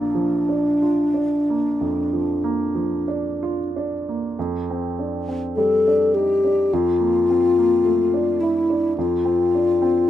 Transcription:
Already playing: A#1 F3 A#3 D4 A4 D5 F5 A5
0.15 F3
0.49 D4
0.82 F4
1.14 D4
1.50 A#3
1.81 F2
2.13 F3
2.44 A#3
2.75 F3
3.08 D4
3.43 F4
3.76 D4
4.09 A#3
4.39 F2
4.70 C4
4.99 D4
5.28 C4
5.56 G3 A4
5.88 D4
6.15 D#4 G4
6.44 D4
6.73 F2 F4
7.00 A#3
7.30 C4
7.58 A#3
7.85 A3
8.14 D4
8.41 E4
8.70 D4
8.98 F2 F4
9.25 C4
9.55 D4
9.82 C4

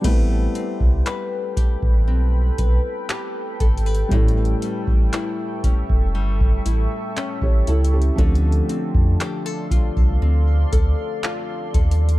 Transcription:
Already playing: C4 D4
0.01 A1 G3 A3 B3 C4 A4 B4 G5 B5, kick, closed hi-hat, crash
0.07 E4 A4
0.55 C4, closed hi-hat
0.81 C2, kick
1.06 B4, clap, closed hi-hat
1.57 A1 G4, kick, closed hi-hat
1.83 A1, kick
2.08 B1 C4
2.58 B1 B4, kick, closed hi-hat
3.09 G4, clap, closed hi-hat
3.60 G#1 A4, kick, closed hi-hat
3.78 closed hi-hat
3.86 B4
3.95 closed hi-hat
4.09 A1 A2 G3 A3 C#4 E4 E5 C#6, kick, closed hi-hat
4.14 E4 A4
4.28 closed hi-hat
4.45 closed hi-hat
4.62 G3, closed hi-hat
4.88 A1, kick
5.13 E4, clap, closed hi-hat
5.64 F1 C#4, kick, closed hi-hat
5.90 F1, kick
6.15 G1 G3
6.41 kick
6.66 A1 E4, closed hi-hat
7.17 C#4, clap, closed hi-hat
7.42 A1 G4 C#5, kick
7.67 C#2 E4 A4, closed hi-hat
7.85 closed hi-hat
7.94 C#4 G4
8.02 closed hi-hat
8.16 D2 D3 F3 A3 C4 A4 D5 F5 C6, kick, closed hi-hat
8.20 D4 A4
8.35 closed hi-hat
8.52 closed hi-hat
8.69 C4, closed hi-hat
8.95 F2, kick
9.20 G4, clap, closed hi-hat
9.46 A4
9.71 C2 F4, kick, closed hi-hat
9.97 C2, kick
10.22 D2 C4
10.73 D2 A4, kick, closed hi-hat
11.23 F4, clap, closed hi-hat
11.74 D#2 A4, kick, closed hi-hat
11.91 closed hi-hat
12.09 closed hi-hat

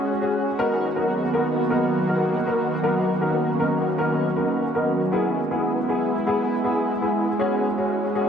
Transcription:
Already playing: G#3 C#4 F#4 G#4
0.22 C#4 F#4 G#4
0.59 D#3 F#3 A#3 B3 D#4 A#4
0.95 B3 D#4 A#4
1.34 B3 D#4 A#4
1.70 B3 D#4 A#4
2.08 B3 D#4 A#4
2.46 B3 D#4 A#4
2.83 B3 C#4 D#4 A#4
3.21 B3 D#4 A#4
3.59 B3 D#4 A#4
3.98 B3 D#4 A#4
4.36 B3 D#4 A#4
4.75 B3 D#4 A#4
5.12 G#3 B3 E4 G#4
5.51 B3 E4 G#4
5.89 B3 E4 G#4
6.27 B3 E4 G#4
6.64 B3 E4 G#4
7.01 B3 E4 G#4
7.37 C#4 F#4 G#4
7.78 C#4 F#4 G#4
8.15 C#4 F#4 G#4

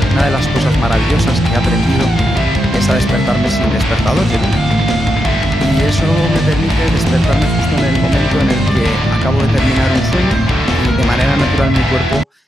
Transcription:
Already playing: G2 D3 G3
0.00 G1 G2 D3 C5, kick, crash
0.11 G2 D3, kick
0.19 G1 G2 D3 D5, kick, crash
0.38 D1 G2 D3, crash
0.47 G2 D3
0.55 G1 G2 D3, snare, crash
0.74 G1 G2 D3, kick, crash
0.82 G2 D3
0.90 A1 A2 E3 A3, kick, crash
1.09 A1 A2 E3, kick, crash
1.16 A2 E3, kick
1.25 E1 A2 E3, snare, crash
1.44 A1 A2 E3 G5, kick, crash
1.53 A2 E3, kick
1.62 A1 A2 E3, kick, crash
1.80 E1 A2 E3, crash
1.89 A2 E3
1.99 A1 A2 E3 F5, snare, crash
2.18 D2 A2 E3, kick, crash
2.26 A2 E3
2.35 C2 C3 G3 C4 E5, kick, crash
2.53 C2 C3 G3 C5, kick, crash
2.63 C3 G3, kick
2.73 G1 C3 G3, snare, crash
2.89 C2 C3 G3 D5, kick, crash
2.99 C3 G3, kick
3.09 C2 C3 G3 E5, kick, crash
3.27 G1 C3 G3, crash
3.34 C3 G3
3.44 C2 C3 G3, snare
3.61 C#2 C3 G3, floor tom
3.71 C3 G3
3.80 D1 D2 A2 D3, kick, crash
3.99 D1 D2 A2, kick, crash
4.07 D2 A2, kick
4.16 A1 D2 A2, snare, crash
4.30 F5, crash
4.34 D1 D2 A2, kick
4.39 G5
4.44 D2 A2, kick
4.52 D1 D2 A2 F5, kick, crash
4.70 A1 D2 A2, crash
4.79 D2 A2
4.87 D1 D2 A2, snare, crash
5.06 D1 D2 A2, kick, crash
5.16 D2 A2
5.25 G1 G2 D3 G3 E5, kick, crash
5.43 G1 G2 D3, kick, crash
5.52 G2 D3, kick
5.61 D1 G2 D3, snare, crash
5.79 G1 G2 D3 D5, kick, crash
5.88 G2 D3, kick
5.98 G1 G2 D3, kick, crash
6.16 D1 G2 D3, crash
6.24 G2 D3
6.34 G1 G2 D3, snare, crash
6.52 G1 G2 D3, kick, crash
6.63 G2 D3
6.69 A1 A2 E3 A3, kick, crash
6.87 A1 A2 E3, kick, crash
6.96 A2 E3, kick
7.04 E1 A2 E3, snare, crash
7.24 A1 A2 E3 F5, kick, crash
7.33 A2 E3, kick
7.42 A1 A2 E3, kick, crash
7.58 E1 A2 E3, crash
7.68 A2 E3
7.76 A1 A2 E3 E5, snare, crash
7.95 A#1 A2 E3, kick, crash
8.04 A2 E3
8.11 C2 C3 G3 C4 D5, kick, crash
8.29 C2 C3 G3, kick, crash
8.38 C3 G3, kick
8.48 G1 C3 G3 C5, snare, crash
8.67 C#2 C3 G3 D5, kick, crash
8.75 C3 G3, kick
8.83 D1 D2 A2 D3, kick, snare
9.03 A1 D2 A2, high tom
9.11 D2 A2
9.20 D1 D2 A2, mid tom
9.39 D1 D2 A2, floor tom
9.48 D2 A2
9.57 D1 D2 A2 D3 E5, kick, crash, china
9.76 F1 F2 C3 F3, kick
9.94 D1 D2 A2 D5, snare, china
10.12 C2 C3 G3 C4, kick
10.31 D1 D2 A2 C5, kick, china
10.47 D1 D2 A2 D3 A4, kick
10.65 E1 E2 B2 E3, snare, china
10.84 D1 D2 A2 A#4, kick
11.03 D1 D2 A2 D3 C5, kick, china
11.21 C2 C3 G3 C4, kick
11.37 F1 F2 C3 F3, snare, china
11.42 D5
11.57 D1 D2 A2, kick
11.62 E5
11.75 E1 E2 B2 E3, kick, china
12.12 D1 D2 A2, snare, china

